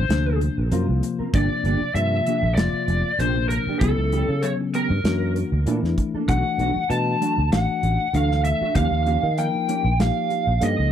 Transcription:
Already playing: lead electric guitar C5
0.09 fretless electric bass D2, tine electric piano C3 F3 A#3 D4, muted clean electric guitar stroke, snare, closed hi-hat
0.41 muted clean electric guitar stroke, closed hi-hat
0.58 fretless electric bass A#1
0.71 fretless electric bass F#2, tine electric piano C3 F3 A#3 F4, clean electric guitar F#3 C4 F4 A#4, closed hi-hat
0.88 fretless electric bass C2, muted clean electric guitar stroke
1.03 muted clean electric guitar stroke, closed hi-hat
1.19 clean electric guitar C4 F4 A#4, muted fretless electric bass stroke
1.34 fretless electric bass G1, tine electric piano C3 F3 A#3 D4, clean electric guitar F3 A#3 D4 G4, lead electric guitar D5, kick, closed hi-hat
1.51 muted clean electric guitar stroke
1.64 fretless electric bass G1, clean electric guitar F3 A#3 D4 G4, closed hi-hat
1.82 muted clean electric guitar stroke
1.95 fretless electric bass G2, tine electric piano C3 F3 A#3 F4, lead electric guitar E5, closed hi-hat
2.13 muted clean electric guitar stroke
2.26 clean electric guitar F3 A#3 D4 G4, closed hi-hat
2.43 fretless electric bass A#1, muted clean electric guitar stroke
2.55 fretless electric bass F1, tine electric piano C3 F3 A#3 F4, lead electric guitar D5, muted clean electric guitar stroke, snare, closed hi-hat
2.73 muted fretless electric bass stroke
2.88 fretless electric bass F1, muted clean electric guitar stroke, closed hi-hat
3.19 fretless electric bass A#1, tine electric piano C3 F3 A#3 D4, clean electric guitar F3 A#3 D4 G4, lead electric guitar C5, closed hi-hat
3.37 muted clean electric guitar stroke
3.49 lead electric guitar A#4, muted clean electric guitar stroke, closed hi-hat
3.67 clean electric guitar A#3 D4 G4, muted fretless electric bass stroke
3.80 fretless electric bass C#2, tine electric piano C#3 F#3 B3 E4, clean electric guitar E3 B3 C#4 G4, lead electric guitar A4, kick, closed hi-hat
3.98 fretless electric bass C#2, muted clean electric guitar stroke
4.12 clean electric guitar E3 B3 C#4 G4, closed hi-hat
4.29 fretless electric bass C#3, muted clean electric guitar stroke
4.42 tine electric piano C#3 F#3 B3 C#4, lead electric guitar C#5, closed hi-hat
4.60 muted clean electric guitar stroke
4.74 clean electric guitar E3 B3 C#4 G4, lead electric guitar A#4, closed hi-hat
4.90 fretless electric bass G2, muted clean electric guitar stroke
5.04 fretless electric bass F#2, tine electric piano E3 A#3 D4 F#4, muted clean electric guitar stroke, snare, closed hi-hat
5.36 muted clean electric guitar stroke, closed hi-hat
5.52 fretless electric bass D2
5.66 fretless electric bass A#2, clean electric guitar E3 A#3 D4 A4, tine electric piano E3 A3 D4 E4, closed hi-hat
5.83 fretless electric bass E2, muted clean electric guitar stroke, snare
5.98 muted clean electric guitar stroke, kick, closed hi-hat
6.14 clean electric guitar A#3 D4 A4, muted fretless electric bass stroke
6.28 fretless electric bass B1, tine electric piano E3 A3 D4 F#4, clean electric guitar F#3 A3 D4 F#4, lead electric guitar F#5, kick, closed hi-hat
6.46 muted clean electric guitar stroke
6.58 fretless electric bass B1, clean electric guitar F#3 A3 D4 F#4, closed hi-hat
6.76 muted fretless electric bass stroke, muted clean electric guitar stroke
6.89 fretless electric bass B2, tine electric piano E3 A3 D4 F#4, lead electric guitar A5, closed hi-hat
7.07 muted clean electric guitar stroke
7.21 clean electric guitar F#3 A3 D4 F#4, closed hi-hat
7.38 fretless electric bass D2, muted clean electric guitar stroke
7.52 fretless electric bass A1, tine electric piano E3 A3 D4 F#4, lead electric guitar F#5, muted clean electric guitar stroke, snare, closed hi-hat
7.69 muted fretless electric bass stroke
7.82 fretless electric bass A1, muted clean electric guitar stroke, closed hi-hat
8.13 fretless electric bass D2, tine electric piano E3 A3 D4 A4, clean electric guitar F#3 A3 D4 F#4, lead electric guitar F5, closed hi-hat
8.31 muted clean electric guitar stroke, snare
8.45 lead electric guitar E5, muted clean electric guitar stroke, closed hi-hat
8.61 clean electric guitar A3 D4 F#4, muted fretless electric bass stroke
8.75 fretless electric bass D#2, tine electric piano F3 A#3 D#4 G4, clean electric guitar F3 A#3 C#4 G4, lead electric guitar F5, kick, closed hi-hat
8.91 fretless electric bass D#2, muted clean electric guitar stroke
9.06 clean electric guitar F3 A#3 C#4 G4, closed hi-hat
9.23 fretless electric bass D#3, muted clean electric guitar stroke
9.38 tine electric piano F3 A#3 D#4 A#4, lead electric guitar G5, closed hi-hat
9.54 muted clean electric guitar stroke
9.68 clean electric guitar F3 A#3 C#4 G4, closed hi-hat
9.85 fretless electric bass A#1, muted clean electric guitar stroke
9.99 tine electric piano F3 A#3 D#4 G4, lead electric guitar F5, muted clean electric guitar stroke, snare, closed hi-hat
10.30 muted clean electric guitar stroke, closed hi-hat
10.47 fretless electric bass A#1
10.61 fretless electric bass G2, tine electric piano F3 A#3 D#4 A4, clean electric guitar F3 A#3 C#4 G4, lead electric guitar D#5, closed hi-hat
10.78 fretless electric bass C#2, muted clean electric guitar stroke

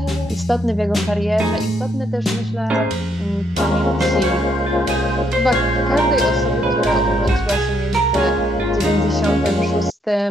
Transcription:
Already playing: tonewheel organ D#2 C#4
0.07 snare, open hi-hat
0.29 tonewheel organ F2, open hi-hat
0.95 snare, closed hi-hat
1.38 hollow-body jazz guitar F3 A3 D#4 G#4, open hi-hat
1.60 tonewheel organ A2, open hi-hat
2.26 snare, closed hi-hat
2.70 hollow-body jazz guitar A#3 C#4 G#4 C5
2.90 tonewheel organ F2, ride
3.56 tonewheel organ D#2 G#3 A#3 C4 C#4 F4, hi-hat pedal, ride
4.00 hollow-body jazz guitar C5, snare, ride
4.21 tonewheel organ C#2 G#3 A#3 C#4 F4 C5, hollow-body jazz guitar C#5, ride
4.66 hollow-body jazz guitar F4
4.86 tonewheel organ C2, hollow-body jazz guitar G#4, hi-hat pedal, ride
5.31 hollow-body jazz guitar C5, ride
5.52 tonewheel organ A#1 A#2 G#3 C#4 F4 C5, hollow-body jazz guitar C#5, ride
5.97 hollow-body jazz guitar A#4, ride
6.18 tonewheel organ C2, hollow-body jazz guitar C5, hi-hat pedal, ride
6.62 tonewheel organ C2, hollow-body jazz guitar B4
6.83 tonewheel organ G#1, hollow-body jazz guitar A#4, ride
7.27 hollow-body jazz guitar F#4, kick, ride
7.49 tonewheel organ C2, hollow-body jazz guitar G#4, hi-hat pedal, ride
7.93 hollow-body jazz guitar A#4, snare, ride
8.14 tonewheel organ C#2 G#3 A#3 C#4 F4, hollow-body jazz guitar G#4, ride
8.37 tonewheel organ A#1
8.58 tonewheel organ G#1, hollow-body jazz guitar F4
8.80 tonewheel organ D#2, hi-hat pedal, ride
8.84 hollow-body jazz guitar D#4
9.24 hollow-body jazz guitar C#4, ride
9.45 tonewheel organ F2, ride

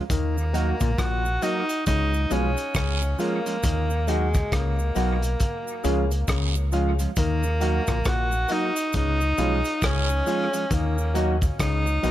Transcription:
0.10 fingered electric bass D#2, clav D#3, tenor saxophone A#3, kick, closed hi-hat, cabasa
0.38 cabasa
0.53 clean electric guitar F#3 A#3 D#4 F#4, grand piano F#4 A#4 D#5 F#5, closed hi-hat, cabasa
0.80 fingered electric bass A#1, clav A#2, kick, closed hi-hat, cabasa
0.98 fingered electric bass A#1, clav A#2, tenor saxophone F#4, kick, cross-stick, closed hi-hat, cabasa
1.25 muted clean electric guitar stroke, cabasa
1.42 clean electric guitar F#3 A#3 D#4 F#4, tenor saxophone D#4, grand piano F#4 A#4 D#5 F#5, closed hi-hat, cabasa
1.69 grand piano D#5 F#5, closed hi-hat, cabasa
1.86 fingered electric bass C#2, clav C#3, tenor saxophone D#4, kick, closed hi-hat, cabasa
2.14 cabasa
2.30 fingered electric bass B1, clav B2, clean electric guitar F3 G#3 C#4 F4, tenor saxophone C#4, grand piano F4 G#4 C#5 F5, closed hi-hat, cabasa
2.57 closed hi-hat, cabasa
2.75 fingered electric bass C#2, clav C#3, tenor saxophone C#4, kick, cross-stick, closed hi-hat, cabasa, long guiro
3.02 grand piano C#5 F5, cabasa
3.18 clean electric guitar F3 G#3 C#4 F4, tenor saxophone A#3, grand piano F4 G#4 C#5 F5, closed hi-hat, cabasa
3.46 clean electric guitar F3 G#3 C#4 F4, closed hi-hat, cabasa
3.63 fingered electric bass D#2, clav D#3, kick, closed hi-hat, cabasa
3.90 cabasa
4.07 clean electric guitar F#3 A#3 D#4 F#4, tenor saxophone G#3, grand piano F#4 A#4 D#5 F#5, closed hi-hat, cabasa
4.34 kick, cross-stick, closed hi-hat, cabasa
4.52 fingered electric bass C#2, clav C#3, tenor saxophone A#3, kick, cross-stick, closed hi-hat, cabasa
4.79 muted clean electric guitar stroke, cabasa
4.95 fingered electric bass B1, clav B2, clean electric guitar F#3 A#3 D#4 F#4, grand piano F#4 A#4 D#5 F#5, closed hi-hat, cabasa
5.22 grand piano D#5 F#5, closed hi-hat, cabasa
5.40 kick, closed hi-hat, cabasa
5.68 cabasa
5.83 fingered electric bass C#2, clav C#3, clean electric guitar F3 G#3 C#4 F4, grand piano F4 G#4 C#5 F5, closed hi-hat, cabasa
6.11 closed hi-hat, cabasa
6.28 fingered electric bass C#2, clav C#3, kick, cross-stick, closed hi-hat, cabasa, long guiro
6.55 grand piano C#5 F5, cabasa
6.72 clean electric guitar F3 G#3 C#4 F4, grand piano F4 G#4 C#5 F5, closed hi-hat, cabasa
6.99 clean electric guitar F3 G#3 C#4 F4, closed hi-hat, cabasa
7.16 fingered electric bass D#2, clav D#3, tenor saxophone A#3, kick, closed hi-hat, cabasa
7.43 cabasa
7.60 clean electric guitar F#3 A#3 D#4 F#4, grand piano F#4 A#4 D#5 F#5, closed hi-hat, cabasa
7.87 fingered electric bass A#1, clav A#2, kick, cross-stick, closed hi-hat, cabasa
8.05 fingered electric bass A#1, clav A#2, tenor saxophone F#4, kick, cross-stick, closed hi-hat, cabasa
8.32 muted clean electric guitar stroke, cabasa
8.48 clean electric guitar F#3 A#3 D#4 F#4, grand piano F#4 A#4 D#5 F#5, closed hi-hat, cabasa
8.53 tenor saxophone D#4
8.76 grand piano D#5 F#5, closed hi-hat, cabasa
8.93 fingered electric bass C#2, clav C#3, tenor saxophone D#4, kick, closed hi-hat, cabasa
9.21 cabasa
9.38 fingered electric bass B1, clav B2, clean electric guitar F3 G#3 C#4 F4, grand piano F4 G#4 C#5 F5, closed hi-hat, cabasa
9.65 closed hi-hat, cabasa
9.82 fingered electric bass C#2, clav C#3, tenor saxophone C#4, kick, cross-stick, closed hi-hat, cabasa, long guiro
10.09 grand piano C#5 F5, cabasa
10.26 clean electric guitar F3 G#3 C#4 F4, grand piano F4 G#4 C#5 F5, closed hi-hat, cabasa
10.53 clean electric guitar F3 G#3 C#4 F4, closed hi-hat, cabasa
10.71 fingered electric bass D#2, clav D#3, tenor saxophone A#3, kick, closed hi-hat, cabasa
10.98 cabasa
11.14 clean electric guitar F#3 A#3 D#4 F#4, grand piano F#4 A#4 D#5 F#5, closed hi-hat, cabasa
11.41 kick, closed hi-hat, cabasa
11.60 fingered electric bass C#2, clav C#3, tenor saxophone D#4, kick, cross-stick, closed hi-hat, cabasa
11.86 muted clean electric guitar stroke, cabasa
12.03 fingered electric bass B1, clav B2, clean electric guitar F#3 A#3 D#4 F#4, grand piano F#4 A#4 D#5 F#5, closed hi-hat, cabasa

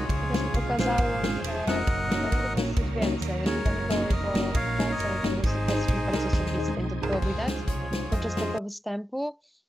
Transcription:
Already playing: melodica F4 G#4 C#5
0.08 fingered electric bass C#2, tine electric piano C#3, tonewheel organ F3 G#3 C#4 G4, kick, ride bell
0.14 tonewheel organ G#4
0.33 tine electric piano G#3 C4 C#4 F4 C5, snare, ride bell
0.54 fingered electric bass C2, melodica F5, kick, ride bell
0.78 fingered electric bass A#1, tine electric piano G#3 C4 C#4 F4 C5, melodica G#4 C5 F5, snare, ride bell
0.98 fingered electric bass G#1, kick, ride bell
1.23 tine electric piano G#3 C4 C#4 F4 C5, snare, ride bell
1.42 fingered electric bass E1, ride bell
1.67 fingered electric bass F1, tine electric piano G#3 C4 C#4 F4 C5, melodica A#4 D#5 F#5, snare, ride bell
1.87 fingered electric bass F#1, tonewheel organ F#3 A#3 C#4 D#4 A#4, kick, ride bell
2.11 tine electric piano A#3 C#4 D#4 F#4 C#5, snare, ride bell
2.32 fingered electric bass G#1, kick, ride bell
2.56 fingered electric bass A#1, tine electric piano A#3 C#4 D#4 F#4 C#5, snare, ride bell
2.76 fingered electric bass C#2, kick, ride bell
3.01 tine electric piano A#3 C#4 D#4 F#4 C#5, snare, ride bell
3.21 fingered electric bass D#2, ride bell
3.44 tine electric piano A#3 C#4 D#4 F#4 G#4, melodica A#4 C#5, snare, ride bell
3.66 fingered electric bass F#1, tonewheel organ F#3 A#3 C#4 D#4 A#4, kick, ride bell
3.90 tine electric piano A#3 C#4 D#4 F#4 C#5, melodica C#5, snare, ride bell
4.10 fingered electric bass F1, melodica A#4 D#5, kick, ride bell
4.34 fingered electric bass F#1, tine electric piano A#3 C#4 D#4 F#4 D#5, snare, ride bell
4.55 fingered electric bass A#1, melodica A#4 C#5 F5, kick, ride bell
4.78 tine electric piano A#3 C#4 D#4 F#4 C#5, snare, ride bell
4.90 melodica A#4 D#5
4.98 fingered electric bass F#1, ride bell
5.23 fingered electric bass G1, tine electric piano A#3 C#4 D#4 F#4 C#5, melodica C#5, snare, ride bell
5.43 fingered electric bass G#1, tine electric piano G#2, tonewheel organ C4 D#4 G#4, melodica D#4 G#4 C5, kick, ride bell
5.68 tine electric piano D#4 G#4 C5, snare, ride bell
5.88 fingered electric bass A#1, kick, ride bell
6.13 fingered electric bass C2, tine electric piano D#4 G#4 A#4, snare, ride bell
6.33 fingered electric bass D#2, kick, snare
6.46 snare
6.57 tine electric piano D#4 G#4 D#5
6.68 high tom
6.77 fingered electric bass B1
7.02 fingered electric bass C2, tine electric piano D#4 G#4 A#4, melodica F4 G#4 C5, floor tom
7.12 floor tom
7.22 fingered electric bass C#2, tine electric piano C#3, tonewheel organ F3 G#3 C#4 G#4, kick, crash
7.46 tine electric piano G#3 C#4 F4 C5, snare, closed hi-hat
7.67 fingered electric bass C2, melodica F4 G#4 C#5, kick, closed hi-hat
7.91 tine electric piano G#3 C#4 F4 C5, snare, closed hi-hat
8.12 fingered electric bass F2, melodica G#4 C5 D#5, kick, closed hi-hat
8.36 tine electric piano G#3 C#4 F4 G#4, snare, closed hi-hat

